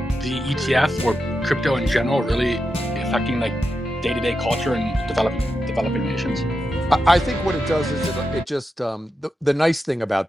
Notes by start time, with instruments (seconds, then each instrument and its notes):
Already playing: clean electric guitar C#4 F4 C5
0.08 picked electric bass F1, clean electric guitar F3, ambient pad A3 D4 F4 C5, kick, closed hi-hat
0.32 clean electric guitar A4
0.53 picked electric bass F1, soft synth lead A4, clean electric guitar C5
0.62 soft synth lead G4
0.70 soft synth lead A4
0.76 clean electric guitar A4
0.98 picked electric bass F1, clean electric guitar D4, soft synth lead D5, snare, closed hi-hat
1.20 clean electric guitar A4
1.42 picked electric bass A1, clean electric guitar C5
1.64 clean electric guitar D4, soft synth lead C5
1.86 clean electric guitar F3, soft synth lead D5, kick, closed hi-hat
2.08 clean electric guitar A4
2.30 picked electric bass F1, clean electric guitar C5, soft synth lead E5, kick
2.52 clean electric guitar A4
2.74 picked electric bass C2, clean electric guitar D4, soft synth lead F5, snare, closed hi-hat
2.97 clean electric guitar A4
3.19 picked electric bass G1, clean electric guitar C5
3.41 clean electric guitar D4
3.62 picked electric bass F1, clean electric guitar F3, ambient pad A#3 C#4 F4, kick, closed hi-hat
3.85 clean electric guitar F4
4.07 picked electric bass F1, clean electric guitar C5, soft synth lead E5
4.29 clean electric guitar F4
4.50 picked electric bass F1, clean electric guitar C#4, soft synth lead F5, snare, closed hi-hat
4.74 clean electric guitar F4
4.95 picked electric bass A#1, clean electric guitar C5, kick
5.18 clean electric guitar C#4, soft synth lead C#5
5.39 picked electric bass C2, clean electric guitar C3, ambient pad E4 G4, soft synth lead C5, kick, snare
5.62 clean electric guitar E4
5.83 picked electric bass C2, clean electric guitar A#4, soft synth lead A#4, high tom
6.05 clean electric guitar E4, high tom
6.27 picked electric bass A#1, clean electric guitar C4, mid tom
6.50 clean electric guitar E4
6.71 picked electric bass G1, clean electric guitar A#4, floor tom
6.75 soft synth lead C5
6.93 clean electric guitar C4, floor tom
7.13 picked electric bass F1, overdriven electric guitar F3 A3, clean electric guitar F3, ambient pad C5 E5 A5 E6, kick, crash
7.19 overdriven electric guitar C4 E4, soft synth lead D5
7.37 clean electric guitar C4
7.59 picked electric bass F1, clean electric guitar E4
7.82 clean electric guitar C4, soft synth lead C5
8.03 picked electric bass F1, clean electric guitar E4, snare, tambourine
8.07 soft synth lead E5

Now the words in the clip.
the ETF or crypto in general really affecting like day to day culture in developing developing nations? I, think what it does is it it just um the, the nice thing about